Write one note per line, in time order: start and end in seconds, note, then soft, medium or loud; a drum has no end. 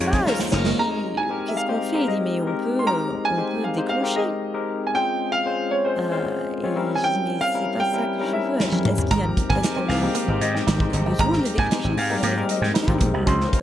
0.00 0.19 F2 loud
0.00 0.26 G#3 medium
0.00 0.26 D#4 medium
0.00 0.26 F4 medium
0.00 0.81 C#5 loud
0.00 closed hi-hat medium
0.13 0.24 C4 medium
0.13 kick medium
0.13 snare soft
0.13 closed hi-hat soft
0.26 0.37 F3 medium
0.26 0.72 G#3 medium
0.26 0.37 C#4 medium
0.26 0.72 D#4 medium
0.26 0.72 F4 medium
0.26 0.38 A#4 loud
0.26 0.72 C5 medium
0.26 snare medium
0.39 0.50 A#3 medium
0.39 snare medium
0.52 0.71 F#1 loud
0.52 0.69 F3 medium
0.52 0.69 C#4 medium
0.52 0.69 A#4 loud
0.52 muted clean electric guitar stroke soft
0.52 snare loud
0.65 0.77 G#3 medium
0.65 snare loud
0.78 1.24 G#3 medium
0.78 1.24 C4 medium
0.78 1.24 D#4 medium
0.78 1.24 G4 medium
0.78 1.25 A#4 medium
0.78 1.19 A#5 loud
1.17 1.50 G#5 loud
1.29 1.64 G#3 medium
1.29 1.64 C4 medium
1.29 1.65 D#4 medium
1.29 1.65 G4 medium
1.29 1.65 A#4 medium
1.48 1.56 E5 medium
1.57 2.10 F5 medium
1.68 1.92 G#3 medium
1.68 1.92 C4 medium
1.68 1.92 D#4 medium
1.68 1.92 G4 medium
1.68 1.92 C5 medium
1.94 2.41 G#3 medium
1.94 2.41 C4 medium
1.94 2.41 D#4 medium
1.94 2.41 G4 medium
1.94 2.41 A#4 loud
2.08 2.57 D#5 medium
2.46 2.81 G#3 medium
2.46 2.81 C4 medium
2.46 2.81 D#4 medium
2.46 2.82 G4 medium
2.46 2.82 A#4 medium
2.79 2.86 C6 medium
2.86 3.32 G#3 medium
2.86 3.32 C4 medium
2.86 3.32 D#4 medium
2.86 3.32 G4 medium
2.86 3.32 A#4 medium
2.86 3.27 A#5 loud
3.25 3.66 G#5 loud
3.38 3.73 G#3 medium
3.38 3.73 C4 medium
3.38 3.73 D#4 medium
3.38 3.73 G4 medium
3.38 3.73 C5 medium
3.64 3.88 F5 medium
3.77 4.00 G#3 medium
3.77 4.00 C4 medium
3.77 4.00 D#4 medium
3.77 4.01 G4 medium
3.77 4.01 C5 medium
3.89 4.17 F5 loud
4.03 4.49 G#3 medium
4.03 4.49 C4 medium
4.03 4.49 D#4 medium
4.03 4.49 G4 medium
4.03 4.49 A#4 medium
4.16 4.65 D#5 medium
4.54 4.89 G#3 medium
4.54 4.89 C4 medium
4.54 4.89 D#4 medium
4.54 4.89 G4 medium
4.54 4.89 A#4 medium
4.87 4.94 G#5 medium
4.93 5.40 G#3 medium
4.93 5.40 C4 medium
4.93 5.40 C#4 medium
4.93 5.40 F4 medium
4.93 5.41 C5 medium
4.93 5.31 G5 loud
5.32 5.73 F5 loud
5.45 5.80 G#3 medium
5.45 5.81 C4 medium
5.45 5.81 C#4 medium
5.45 5.81 F4 medium
5.45 5.81 C5 medium
5.71 5.85 C#5 medium
5.85 6.08 G#3 medium
5.85 6.08 C4 medium
5.85 6.08 C#4 medium
5.85 6.09 F4 medium
5.85 6.72 C5 medium
5.85 6.09 C5 medium
6.11 6.57 G#3 medium
6.11 6.57 C#4 medium
6.11 6.58 F4 medium
6.11 6.57 C5 medium
6.11 6.58 F5 medium
6.63 6.77 G#3 medium
6.63 6.75 C4 medium
6.63 6.75 C#4 medium
6.63 6.77 F4 medium
6.63 6.77 C#5 medium
6.75 7.45 G3 loud
6.75 7.45 C4 medium
6.75 7.45 C#4 medium
6.75 7.45 E4 medium
6.75 7.46 A#4 loud
6.95 7.03 G#5 medium
7.04 7.44 G5 loud
7.41 7.82 F5 loud
7.54 7.89 G3 medium
7.54 7.89 C4 medium
7.54 7.89 C#4 medium
7.54 7.89 E4 medium
7.54 7.89 A#4 medium
7.80 8.29 G5 loud
7.93 8.16 G3 medium
7.93 8.17 C4 medium
7.93 8.17 C#4 medium
7.93 8.17 E4 medium
7.93 8.17 A#4 medium
8.20 8.66 G3 medium
8.20 8.66 C4 medium
8.20 8.66 C#4 medium
8.20 8.27 D#4 medium
8.20 8.66 A#4 medium
8.27 8.69 E4 medium
8.33 8.82 E5 medium
8.60 snare medium
8.72 9.06 G3 medium
8.72 9.06 C4 medium
8.72 9.06 C#4 medium
8.72 9.07 E4 medium
8.72 9.07 A#4 medium
8.72 high tom medium
8.85 mid tom loud
8.98 floor tom medium
9.10 9.30 G#1 loud
9.10 12.97 D#3 medium
9.10 9.22 G#3 medium
9.10 9.57 G#3 medium
9.10 12.97 C4 medium
9.10 9.57 C4 medium
9.10 9.57 D#4 medium
9.10 12.97 G4 medium
9.10 9.57 G4 medium
9.10 9.57 A#4 medium
9.10 9.51 A#5 loud
9.10 kick loud
9.10 closed hi-hat medium
9.37 muted clean electric guitar stroke soft
9.37 kick medium
9.37 closed hi-hat medium
9.50 9.59 G#1 loud
9.50 9.61 A#3 medium
9.50 9.90 G#5 loud
9.50 kick loud
9.50 snare soft
9.63 9.97 G#3 medium
9.63 9.97 C4 medium
9.63 9.97 D#4 medium
9.63 9.97 G4 medium
9.63 9.98 A#4 medium
9.63 snare loud
9.63 closed hi-hat loud
9.76 9.87 C4 medium
9.88 10.08 C2 loud
9.88 10.42 F5 loud
9.88 muted clean electric guitar stroke soft
9.88 snare soft
9.88 open hi-hat medium
10.02 10.25 G#3 medium
10.02 10.13 A#3 medium
10.02 10.25 C4 medium
10.02 10.25 D#4 medium
10.02 10.26 G4 medium
10.02 10.26 A#4 medium
10.15 10.26 A#3 medium
10.15 closed hi-hat medium
10.28 10.37 G#1 loud
10.28 10.74 G#3 medium
10.28 10.74 C4 medium
10.28 10.74 D#4 medium
10.28 10.75 G4 medium
10.28 10.75 C5 medium
10.41 10.59 G#2 loud
10.41 10.89 D#5 medium
10.41 muted clean electric guitar stroke soft
10.41 closed hi-hat medium
10.54 10.65 C4 medium
10.54 snare soft
10.67 10.86 G#1 medium
10.67 10.78 D#4 medium
10.67 snare loud
10.67 closed hi-hat medium
10.80 11.14 G#3 medium
10.80 11.14 C4 medium
10.80 11.14 D#4 medium
10.80 11.15 G4 medium
10.80 11.15 C5 medium
10.80 kick loud
10.93 11.12 G1 medium
10.93 muted clean electric guitar stroke soft
10.93 closed hi-hat medium
11.06 11.17 D#4 medium
11.19 11.38 G#1 loud
11.19 11.65 G#3 medium
11.19 11.30 G#3 medium
11.19 11.65 C4 medium
11.19 11.65 D#4 medium
11.19 11.65 G4 medium
11.19 11.65 A#4 medium
11.19 11.60 A#5 loud
11.19 kick loud
11.19 closed hi-hat medium
11.33 snare soft
11.45 muted clean electric guitar stroke soft
11.45 closed hi-hat medium
11.58 11.67 G#2 medium
11.58 11.69 A#3 medium
11.58 11.99 G#5 loud
11.58 kick medium
11.58 snare soft
11.71 12.05 G#3 medium
11.71 12.05 C4 medium
11.71 12.06 D#4 medium
11.71 12.06 G4 medium
11.71 12.06 C5 medium
11.71 snare loud
11.71 closed hi-hat medium
11.84 11.94 G#1 medium
11.84 11.95 C4 medium
11.97 12.16 G#2 loud
11.97 12.46 F5 loud
11.97 muted clean electric guitar stroke soft
11.97 open hi-hat medium
12.10 12.33 G#3 medium
12.10 12.21 A#3 medium
12.10 12.33 C4 medium
12.10 12.33 D#4 medium
12.10 12.33 G4 medium
12.10 12.34 A#4 loud
12.23 12.41 G#2 loud
12.23 12.34 A#3 loud
12.23 closed hi-hat medium
12.37 12.82 G#3 medium
12.37 12.43 A#3 medium
12.37 12.82 D#4 medium
12.37 12.82 G4 medium
12.37 12.83 A#4 medium
12.43 12.85 C4 medium
12.49 12.98 D#5 medium
12.49 muted clean electric guitar stroke soft
12.49 closed hi-hat medium
12.61 12.71 G#2 medium
12.61 12.73 C4 medium
12.61 snare soft
12.74 12.86 D#4 medium
12.74 snare loud
12.74 closed hi-hat medium
12.88 12.97 G#1 loud
12.88 13.22 G#3 medium
12.88 13.23 C4 medium
12.88 13.23 D#4 medium
12.88 13.23 G4 medium
12.88 13.23 C5 medium
12.88 kick loud
13.00 13.10 A#1 loud
13.00 muted clean electric guitar stroke soft
13.00 kick loud
13.00 closed hi-hat medium
13.14 13.23 C2 medium
13.14 13.25 D#4 medium
13.25 13.46 C#2 loud
13.25 13.60 F3 medium
13.25 13.60 G#3 medium
13.25 13.60 C4 medium
13.25 13.60 C#4 medium
13.25 13.38 C#4 medium
13.25 13.60 C#4 medium
13.25 13.60 F4 medium
13.25 13.60 A#4 loud
13.25 13.60 C5 medium
13.25 13.57 C6 loud
13.25 kick loud
13.25 closed hi-hat medium
13.41 snare soft
13.53 muted clean electric guitar stroke soft
13.53 kick medium
13.53 closed hi-hat medium